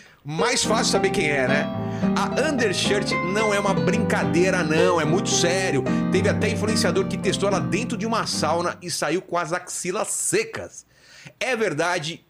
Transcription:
0.39 0.89 A#4 medium
0.62 1.69 C2 medium
0.62 1.71 C3 soft
0.62 1.18 F3 medium
0.62 1.19 A#3 medium
0.62 1.19 D#4 medium
0.94 1.49 G4 medium
1.47 1.97 G3 medium
1.47 1.97 A#3 medium
1.47 1.97 C#4 medium
1.47 2.03 E5 loud
1.73 1.99 A1 medium
1.73 2.81 A2 soft
2.00 2.52 E2 medium
2.00 2.79 G3 medium
2.00 2.79 A#3 medium
2.00 2.79 C#4 medium
2.00 2.30 D#5 medium
2.32 2.58 E5 medium
2.56 2.81 A1 medium
2.56 2.85 D#5 medium
2.83 3.89 D2 medium
2.83 3.91 D3 medium
2.83 3.38 G#3 soft
2.83 3.39 C4 medium
2.83 3.39 F4 medium
2.83 3.11 D5 medium
3.11 3.39 C5 medium
3.40 3.76 C5 medium
3.67 4.17 F3 medium
3.67 4.17 B3 medium
3.67 4.17 D4 medium
3.77 4.23 B4 medium
3.92 4.18 G1 medium
3.92 5.00 G2 soft
4.20 4.71 D2 medium
4.20 4.99 F3 medium
4.20 4.99 B3 medium
4.20 4.99 D4 medium
4.20 4.73 G4 medium
4.75 5.01 G1 medium
4.75 5.31 A#4 medium
5.02 6.08 C2 medium
5.02 6.10 C3 medium
5.02 5.57 F3 soft
5.02 5.58 A#3 medium
5.02 5.58 D#4 medium
5.32 5.87 G4 medium
5.86 6.64 F3 medium
5.86 6.64 A#3 medium
5.86 6.64 D#4 medium
5.86 6.37 D#5 medium
6.11 6.37 G2 medium
6.11 7.19 G2 soft
6.39 6.90 G2 medium
6.39 6.66 D5 medium
6.67 7.45 F3 soft
6.67 7.45 A#3 medium
6.67 7.45 D#4 medium
6.67 6.95 D#5 medium
6.95 7.20 C2 medium
6.95 8.83 D5 medium
7.22 8.28 C2 medium
7.22 8.29 C3 medium
7.50 8.28 F3 medium
7.50 8.28 A#3 medium
7.50 8.28 D#4 medium
8.32 8.57 G2 medium
8.32 9.39 G2 soft
8.32 8.87 F3 medium
8.32 8.87 A#3 soft
8.32 8.87 D#4 soft
8.59 9.10 G2 medium
9.14 9.39 C2 medium
9.14 9.37 F3 medium
9.14 9.38 A#3 medium
9.14 9.38 D#4 medium

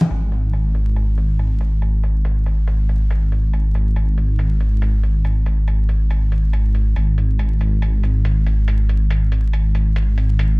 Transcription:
0.01 high conga medium
0.11 6.94 G#1 medium
0.11 closed hi-hat medium
0.32 closed hi-hat soft
0.53 closed hi-hat medium
0.75 closed hi-hat medium
0.96 closed hi-hat medium
1.18 closed hi-hat soft
1.39 closed hi-hat medium
1.61 closed hi-hat soft
1.82 closed hi-hat medium
2.04 closed hi-hat soft
2.25 closed hi-hat medium
2.46 closed hi-hat soft
2.68 closed hi-hat medium
2.89 closed hi-hat soft
3.11 closed hi-hat medium
3.32 closed hi-hat soft
3.53 closed hi-hat medium
3.75 closed hi-hat soft
3.96 closed hi-hat medium
4.18 closed hi-hat soft
4.39 closed hi-hat medium
4.61 closed hi-hat soft
4.82 closed hi-hat medium
5.03 closed hi-hat soft
5.25 closed hi-hat medium
5.46 closed hi-hat soft
5.68 closed hi-hat medium
5.89 closed hi-hat soft
6.11 closed hi-hat medium
6.32 closed hi-hat soft
6.53 closed hi-hat medium
6.75 closed hi-hat soft
6.96 10.60 G#1 medium
6.96 closed hi-hat medium
7.18 closed hi-hat soft
7.39 closed hi-hat medium
7.61 closed hi-hat soft
7.82 closed hi-hat medium
8.04 closed hi-hat soft
8.25 closed hi-hat medium
8.46 closed hi-hat soft
8.68 closed hi-hat medium
8.89 closed hi-hat medium
9.10 closed hi-hat medium
9.32 closed hi-hat medium
9.53 closed hi-hat medium
9.75 closed hi-hat soft
9.96 closed hi-hat medium
10.18 closed hi-hat soft
10.39 closed hi-hat medium

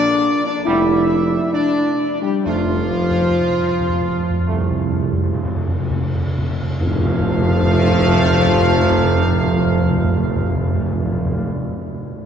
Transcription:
0.00 0.41 D4 loud
0.00 0.41 D5 loud
0.45 0.65 D4 loud
0.45 0.65 D5 loud
0.65 1.38 F1 loud
0.65 0.98 D3 loud
0.65 0.98 G3 loud
0.65 1.48 E4 loud
0.65 1.53 E5 medium
1.53 2.18 D4 loud
1.53 2.18 D5 loud
2.22 2.44 G3 medium
2.22 2.33 G4 medium
2.45 3.28 F1 loud
2.45 2.53 F2 medium
2.45 2.83 C3 medium
2.45 5.59 F3 loud
2.45 2.83 A3 medium
2.45 5.55 F4 loud
2.55 2.62 F2 soft
2.64 2.72 F2 medium
2.73 2.81 F2 medium
3.01 3.09 F2 medium
3.11 3.19 F2 medium
3.30 3.38 F2 medium
3.49 3.58 F2 medium
3.60 3.68 F2 medium
3.80 3.88 F2 medium
3.89 3.98 F2 medium
4.00 4.08 F2 medium
4.09 4.18 F2 medium
4.20 4.29 F2 medium
4.30 4.39 F2 medium
4.40 4.49 F2 medium
4.47 5.41 C2 loud
4.47 4.59 F2 medium
4.47 4.91 C3 medium
4.47 4.91 A3 medium
4.60 4.70 F2 loud
4.71 4.80 F2 loud
4.81 4.90 F2 medium
4.92 5.01 F2 medium
5.02 5.12 F2 loud
5.13 5.22 F2 medium
5.23 5.33 F2 loud
5.34 5.44 F2 loud
5.45 5.55 F2 loud
5.56 5.66 F2 loud
5.67 5.78 F2 loud
5.79 5.89 F2 loud
5.90 6.01 F2 loud
6.02 6.13 F2 loud
6.14 6.25 F2 loud
6.26 6.37 F2 loud
6.38 6.49 F2 loud
6.50 6.61 F2 loud
6.62 6.73 F2 loud
6.80 11.51 F1 loud
6.80 6.86 F2 loud
6.80 11.50 C3 loud
6.80 11.50 F3 loud
6.80 11.50 A3 loud
6.80 11.51 F5 loud
6.80 tam-tam medium
6.86 6.93 F2 medium
6.93 6.99 F2 loud
6.99 7.06 F2 loud
7.06 7.12 F2 loud
7.12 7.18 F2 medium
7.18 7.25 F2 loud
7.25 7.31 F2 medium
7.31 7.37 F2 loud
7.38 7.43 F2 loud
7.43 7.50 F2 loud
7.50 7.56 F2 loud
7.56 7.62 F2 loud
7.62 7.68 F2 loud
7.68 7.75 F2 loud
7.75 7.81 F2 loud
7.81 7.88 F2 loud
7.88 7.94 F2 loud
7.94 8.00 F2 loud
8.00 8.07 F2 loud
8.07 8.13 F2 loud
8.13 8.19 F2 loud
8.20 8.26 F2 loud
8.26 8.32 F2 loud
8.32 8.38 F2 loud
8.39 8.45 F2 loud
8.45 8.52 F2 loud
8.52 8.58 F2 loud
8.58 8.65 F2 loud
8.65 8.71 F2 medium
8.71 8.77 F2 medium
8.77 8.83 F2 loud
8.83 8.89 F2 loud
8.90 8.96 F2 loud
8.96 9.03 F2 loud
9.03 9.09 F2 loud
9.09 9.15 F2 loud
9.15 9.21 F2 medium
9.21 9.28 F2 loud
9.28 9.34 F2 loud
9.34 9.40 F2 loud
9.41 9.47 F2 loud
9.47 9.53 F2 loud
9.53 9.59 F2 loud
9.59 9.65 F2 loud
9.66 9.72 F2 loud
9.72 9.79 F2 loud
9.79 9.85 F2 loud
9.85 9.91 F2 loud
9.91 9.97 F2 loud
9.98 10.04 F2 loud
10.04 10.10 F2 loud
10.11 10.17 F2 loud
10.17 10.23 F2 loud
10.23 10.29 F2 loud
10.29 10.36 F2 loud
10.36 10.42 F2 loud
10.42 10.49 F2 loud
10.49 10.55 F2 loud
10.55 10.61 F2 loud
10.61 10.67 F2 loud
10.67 10.74 F2 loud
10.74 10.80 F2 loud
10.80 10.86 F2 loud
10.86 10.93 F2 loud
10.93 10.99 F2 medium
10.99 11.05 F2 loud
11.05 11.12 F2 loud
11.12 11.18 F2 loud
11.18 11.25 F2 loud
11.25 11.31 F2 loud
11.31 11.37 F2 loud
11.37 11.43 F2 loud
11.43 11.50 F2 medium

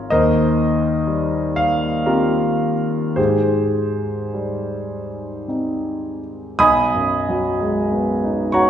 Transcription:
0.00 0.10 F3 soft
0.00 0.10 C4 soft
0.00 0.11 F4 soft
0.00 0.10 F5 soft
0.00 0.11 A#5 soft
0.00 0.11 F6 soft
0.10 3.15 D#2 medium
0.10 1.55 A#4 medium
0.10 1.54 C5 medium
0.10 1.58 D#5 medium
1.07 2.73 G3 soft
1.56 2.08 F5 medium
2.06 3.13 C4 soft
2.06 3.13 F4 medium
2.06 3.12 G4 soft
2.06 3.16 A#4 medium
3.16 6.57 G#2 soft
3.16 5.45 G4 soft
3.16 5.45 G#4 soft
3.16 5.48 C5 medium
4.34 6.18 G3 soft
5.48 6.57 C4 soft
5.48 6.57 D#4 soft
6.59 8.69 B1 soft
6.59 8.51 D#5 medium
6.59 8.51 G#5 medium
6.59 8.51 B5 medium
6.59 8.54 D#6 medium
6.95 7.48 F#2 soft
7.29 7.80 F#3 soft
7.60 8.11 G#3 soft
7.91 8.42 B3 soft
8.24 8.69 D#4 soft
8.52 8.69 F#4 soft
8.52 8.69 C#5 medium
8.52 8.69 F#5 medium
8.52 8.69 A#5 medium
8.52 8.69 C#6 medium

